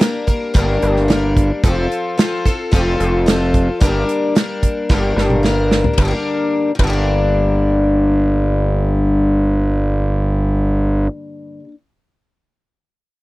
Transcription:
0.00 twelve-string acoustic guitar G3 A#3 D4 A#4, snare, closed hi-hat
0.27 twelve-string acoustic guitar G3 A#3 D4 A#4, kick, closed hi-hat
0.54 analog synth bass G1, twelve-string acoustic guitar G2 D3 G3 A#3 D4 A#4, kick, closed hi-hat
0.82 analog synth bass G1, closed hi-hat
0.96 snare
1.08 twelve-string acoustic guitar G3 A#3 D4 A#4, snare, closed hi-hat
1.37 kick, closed hi-hat
1.63 analog synth bass F1, twelve-string acoustic guitar F3 C4 F4 A4, kick, closed hi-hat
1.92 closed hi-hat
2.17 twelve-string acoustic guitar F3 C4 F4 A4, snare, closed hi-hat
2.45 twelve-string acoustic guitar C4 F4 A4, kick, closed hi-hat
2.71 analog synth bass F1, twelve-string acoustic guitar F3 C4 F4 A4, kick, closed hi-hat
3.00 analog synth bass F1, closed hi-hat
3.26 twelve-string acoustic guitar F3 C4 F4 A4, snare, closed hi-hat
3.54 kick, closed hi-hat
3.80 analog synth bass G1, twelve-string acoustic guitar G2 D3 G3 A#3 D4 A#4, kick, closed hi-hat
4.09 closed hi-hat
4.35 twelve-string acoustic guitar G3 A#3 D4 A#4, snare, closed hi-hat
4.63 kick, closed hi-hat
4.89 analog synth bass G1, twelve-string acoustic guitar G2 D3 G3 A#3 D4 A#4, kick, snare
5.16 analog synth bass G1, snare
5.30 mid tom
5.43 twelve-string acoustic guitar G3 A#3 D4 A#4, snare
5.71 snare
5.84 floor tom
5.93 twelve-string acoustic guitar G2
5.98 analog synth bass G1, twelve-string acoustic guitar D3 G3, kick, ride
6.05 twelve-string acoustic guitar A#3 D4
6.11 twelve-string acoustic guitar A#4
6.75 twelve-string acoustic guitar G2
6.79 analog synth bass G1, twelve-string acoustic guitar D3, kick, ride
6.84 twelve-string acoustic guitar G3 A#3
6.90 twelve-string acoustic guitar D4 A#4

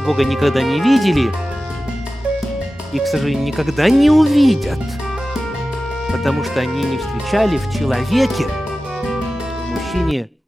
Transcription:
Already playing: upright bass G2, trumpet G4
0.05 cuban tres C5, high bongo, high conga, maracas
0.23 upright bass F2, high bongo, low bongo, high conga, short guiro, claves, maracas
0.41 cuban tres F4, high bongo, high conga, short guiro, maracas
0.60 cuban tres F4, trumpet A#4, high bongo, high conga, long guiro, claves, maracas
0.78 trumpet G#4, high conga, maracas
0.96 cuban tres G#4, high bongo, high conga, short guiro, maracas
1.14 upright bass F2, trumpet G4, high bongo, high conga, short guiro, maracas
1.33 trumpet F4, cuban tres C5, high bongo, high conga, long guiro, claves, maracas
1.51 upright bass C2, cuban tres G#4, high bongo, high conga, maracas
1.69 upright bass A#1, high bongo, low bongo, high conga, short guiro, maracas
1.88 cuban tres F5, high bongo, high conga, short guiro, maracas
2.06 high bongo, high conga, long guiro, claves, maracas
2.24 cuban tres C#5, high conga, maracas
2.42 high bongo, high conga, short guiro, maracas
2.60 upright bass F2, cuban tres F5, high bongo, high conga, short guiro, claves, maracas
2.79 high bongo, high conga, long guiro, maracas
2.98 cuban tres C#5, high bongo, high conga, maracas
3.16 upright bass C2, high bongo, low bongo, high conga, short guiro, claves, maracas
3.34 cuban tres E4, high bongo, high conga, short guiro, maracas
3.52 cuban tres E4, high bongo, high conga, long guiro, claves, maracas
3.71 high conga, maracas
3.89 cuban tres G4, high bongo, high conga, short guiro, maracas
4.07 upright bass G2, high bongo, high conga, short guiro, maracas
4.26 cuban tres C5, high bongo, high conga, long guiro, claves, maracas
4.44 cuban tres G4, high bongo, high conga, maracas
4.62 upright bass C2, high bongo, low bongo, high conga, short guiro, maracas
4.80 cuban tres F5, high bongo, high conga, short guiro, maracas
4.99 trumpet G4, high bongo, high conga, long guiro, claves, maracas
5.18 trumpet C5, cuban tres F5, high conga, maracas
5.36 trumpet A#4, high bongo, high conga, short guiro, maracas
5.54 upright bass C2, trumpet A#4, cuban tres F5, high bongo, high conga, short guiro, claves, maracas
5.72 high bongo, high conga, long guiro, maracas
5.91 cuban tres F5, high bongo, high conga, maracas
6.09 upright bass F2, high bongo, low bongo, high conga, short guiro, claves, maracas
6.28 cuban tres F4, high bongo, high conga, short guiro, maracas
6.46 cuban tres F4, trumpet C5, high bongo, high conga, long guiro, claves, maracas
6.64 trumpet A#4, high conga, maracas
6.83 cuban tres G#4, high bongo, high conga, short guiro, maracas
7.01 upright bass C2, trumpet G#4, high bongo, high conga, short guiro, maracas
7.19 trumpet G#4, cuban tres C5, high bongo, high conga, long guiro, claves, maracas
7.38 cuban tres G#4, high bongo, high conga, maracas
7.56 upright bass G1, high bongo, low bongo, high conga, short guiro, maracas
7.75 cuban tres D5, high bongo, high conga, short guiro, maracas
7.93 trumpet G4, high bongo, high conga, long guiro, claves, maracas
8.12 trumpet A4, cuban tres B4, high conga, maracas
8.30 trumpet G4, high bongo, high conga, short guiro, maracas
8.48 upright bass D2, trumpet G4, cuban tres D5, high bongo, high conga, short guiro, claves, maracas
8.67 trumpet G4, high bongo, high conga, long guiro, maracas
8.85 trumpet F#4, cuban tres B4, high bongo, high conga, maracas
9.03 upright bass C2, trumpet G4, high bongo, low bongo, high conga, short guiro, claves, maracas
9.21 cuban tres E4, trumpet E4, high bongo, high conga, short guiro, maracas
9.40 cuban tres E4, high bongo, high conga, long guiro, claves, maracas
9.58 high conga, maracas
9.76 cuban tres G4, high bongo, high conga, short guiro, maracas
9.94 upright bass C2, high bongo, high conga, short guiro, maracas

